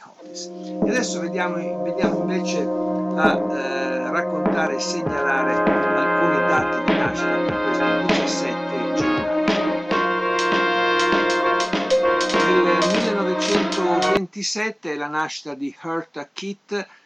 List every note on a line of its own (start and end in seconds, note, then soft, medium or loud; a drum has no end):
0.22 5.03 F#3 medium
0.22 5.03 D#4 medium
0.22 5.03 F4 medium
0.22 5.03 C5 medium
0.82 snare loud
2.03 snare loud
3.24 snare loud
4.46 snare loud
5.06 9.88 F3 medium
5.06 9.88 C#4 medium
5.06 5.34 D#4 medium
5.06 9.88 D#4 medium
5.06 5.34 F4 medium
5.06 5.34 G#4 medium
5.06 5.34 C5 medium
5.06 9.88 C5 medium
5.06 kick loud
5.37 6.55 D#4 loud
5.37 6.55 F4 medium
5.37 6.55 G#4 medium
5.37 6.55 C5 loud
5.67 snare loud
6.58 6.77 D#4 medium
6.58 6.77 F4 medium
6.58 6.77 G#4 medium
6.58 6.77 C5 loud
6.58 kick medium
6.88 snare loud
7.06 kick loud
7.18 7.38 D#4 medium
7.18 7.38 F4 medium
7.18 7.38 G#4 medium
7.18 7.38 C5 medium
7.48 7.75 D#4 medium
7.48 7.75 F4 medium
7.48 7.75 G#4 medium
7.48 7.75 C5 loud
7.48 kick loud
7.79 7.98 D#4 medium
7.79 7.98 F4 medium
7.79 7.98 G#4 medium
7.79 7.98 C5 medium
8.09 snare loud
8.70 swell medium
9.00 9.19 D#4 medium
9.00 9.19 F4 medium
9.00 9.20 G#4 medium
9.00 9.19 C#5 loud
9.00 kick loud
9.18 kick medium
9.48 snare loud
9.91 14.17 F#3 medium
9.91 14.17 D#4 medium
9.91 10.18 F4 medium
9.91 10.18 F#4 medium
9.91 10.18 A#4 medium
9.91 10.18 C5 loud
9.91 14.17 C5 medium
9.91 12.31 F5 medium
9.91 snare soft
9.91 riser medium
10.21 11.39 F4 loud
10.21 11.40 F#4 medium
10.21 11.39 A#4 medium
10.21 11.39 C5 loud
10.39 closed hi-hat medium
10.52 snare soft
10.99 closed hi-hat medium
11.12 snare soft
11.30 closed hi-hat medium
11.42 11.62 F4 medium
11.42 11.62 F#4 medium
11.42 11.62 A#4 medium
11.42 11.62 C5 loud
11.60 closed hi-hat medium
11.73 snare soft
11.90 11.99 C5 medium
11.90 closed hi-hat medium
12.03 12.23 F4 medium
12.03 12.23 F#4 medium
12.03 12.23 A#4 medium
12.03 12.23 C5 medium
12.03 12.15 C5 medium
12.21 closed hi-hat medium
12.29 12.60 F4 medium
12.29 12.60 F#4 medium
12.29 12.60 A#4 medium
12.29 12.60 C5 loud
12.29 closed hi-hat medium
12.34 snare soft
12.40 closed hi-hat soft
12.64 12.83 F4 medium
12.64 12.83 F#4 medium
12.64 12.83 A#4 medium
12.64 12.83 C5 loud
12.82 12.99 D#5 medium
12.82 closed hi-hat medium
12.84 closed hi-hat medium
12.90 closed hi-hat soft
12.94 snare soft
12.94 closed hi-hat soft
13.00 closed hi-hat soft
13.04 closed hi-hat soft
13.42 closed hi-hat soft
13.45 closed hi-hat soft
13.48 closed hi-hat soft
13.51 snare medium
13.51 closed hi-hat medium
13.72 closed hi-hat medium
13.86 14.17 F#5 medium
14.02 14.17 D#4 medium
14.02 14.17 F#4 medium
14.02 14.17 A#4 medium
14.02 14.17 F#5 medium
14.02 closed hi-hat medium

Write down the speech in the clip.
Otis. E adesso vediamo, veniamo invece a eh, raccontare e segnalare alcune date di nascita per questo 17 gennaio. Del 1927 è la nascita di Herta Kitt,